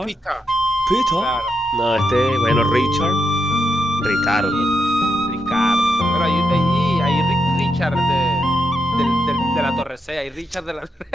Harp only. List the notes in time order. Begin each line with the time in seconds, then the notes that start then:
1.97 G2
2.49 D3
2.99 G3
3.50 A#3
4.01 D4
4.52 A#3
5.01 G3
5.51 A#3
5.99 F2
6.51 C3
6.99 A#3
7.46 C4
7.94 F4
8.43 C4
8.92 A#3
9.40 C4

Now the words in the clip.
Peter. Peter. Claro. No, este, bueno, Richard. Ricardo. Y- Ricardo. Pero ahí, ahí, ahí Ri- Richard de, del- del- de la Torre C, hay Richard de la...